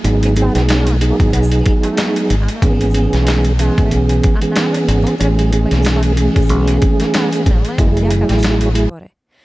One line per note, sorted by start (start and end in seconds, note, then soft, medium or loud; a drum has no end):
0.03 0.48 G#1 loud
0.03 0.34 F#3 medium
0.03 0.34 B3 medium
0.03 0.34 D#4 loud
0.03 0.35 G#4 loud
0.03 closed hi-hat medium
0.23 closed hi-hat medium
0.36 0.96 F#3 medium
0.36 0.96 B3 medium
0.36 0.97 D#4 medium
0.36 0.97 G#4 loud
0.36 closed hi-hat medium
0.55 1.10 B1 medium
0.55 snare soft
0.55 closed hi-hat soft
0.69 snare loud
0.69 closed hi-hat medium
0.87 closed hi-hat medium
1.00 2.35 F#3 medium
1.00 2.35 B3 medium
1.00 2.35 D#4 medium
1.00 2.36 G#4 loud
1.00 closed hi-hat medium
1.20 1.32 G#1 medium
1.20 kick loud
1.20 closed hi-hat soft
1.33 1.61 B1 medium
1.33 closed hi-hat loud
1.51 closed hi-hat medium
1.66 kick medium
1.66 closed hi-hat medium
1.83 closed hi-hat medium
1.97 snare loud
1.97 closed hi-hat loud
2.16 closed hi-hat medium
2.30 2.46 G#1 medium
2.30 closed hi-hat medium
2.48 closed hi-hat soft
2.62 3.06 G#1 loud
2.62 3.52 E3 medium
2.62 3.52 B3 medium
2.62 3.53 C#4 medium
2.62 3.53 G#4 loud
2.62 kick loud
2.62 closed hi-hat medium
2.81 closed hi-hat medium
2.94 closed hi-hat medium
3.13 3.68 B1 medium
3.13 snare soft
3.13 closed hi-hat soft
3.27 snare loud
3.27 closed hi-hat medium
3.45 closed hi-hat medium
3.59 4.34 E3 loud
3.59 4.35 B3 medium
3.59 4.35 C#4 medium
3.59 4.35 G#4 medium
3.59 closed hi-hat medium
3.78 3.90 G#1 medium
3.78 kick loud
3.78 closed hi-hat soft
3.91 4.19 B1 medium
3.91 closed hi-hat loud
4.09 closed hi-hat medium
4.23 kick medium
4.23 closed hi-hat medium
4.41 5.15 E3 medium
4.41 5.15 B3 medium
4.41 5.15 C#4 medium
4.41 5.15 G#4 loud
4.41 closed hi-hat medium
4.56 snare loud
4.56 closed hi-hat loud
4.74 closed hi-hat medium
4.88 5.04 G#1 loud
4.88 closed hi-hat medium
5.07 closed hi-hat soft
5.20 5.64 A1 loud
5.20 5.50 E3 medium
5.20 5.50 A3 medium
5.20 5.51 C#4 medium
5.20 5.51 G#4 loud
5.20 closed hi-hat medium
5.39 closed hi-hat soft
5.52 6.12 E3 medium
5.52 6.13 A3 medium
5.52 6.13 C#4 medium
5.52 6.13 G#4 loud
5.52 closed hi-hat medium
5.71 6.27 B1 medium
5.71 snare soft
5.71 closed hi-hat soft
5.85 snare loud
5.85 closed hi-hat medium
6.03 closed hi-hat medium
6.15 7.50 E3 medium
6.15 7.51 A3 medium
6.15 7.51 C#4 medium
6.15 7.51 G#4 loud
6.15 closed hi-hat medium
6.36 6.50 A1 medium
6.36 kick medium
6.36 closed hi-hat soft
6.49 6.77 B1 medium
6.49 closed hi-hat loud
6.67 closed hi-hat medium
6.82 kick medium
6.82 closed hi-hat medium
7.00 snare soft
7.00 closed hi-hat medium
7.14 snare loud
7.14 closed hi-hat loud
7.33 closed hi-hat medium
7.46 7.62 A1 loud
7.46 kick medium
7.46 closed hi-hat medium
7.65 closed hi-hat soft
7.78 8.22 F#1 loud
7.78 8.68 F#3 medium
7.78 8.69 A3 medium
7.78 8.69 E4 medium
7.78 8.69 G#4 loud
7.78 kick loud
7.78 closed hi-hat medium
7.97 closed hi-hat medium
8.11 closed hi-hat medium
8.29 8.85 A1 medium
8.29 snare soft
8.29 closed hi-hat soft
8.43 snare loud
8.43 closed hi-hat medium
8.61 closed hi-hat medium
8.73 8.89 F#3 medium
8.73 8.89 A3 medium
8.73 8.89 E4 medium
8.73 8.89 G#4 loud
8.73 closed hi-hat medium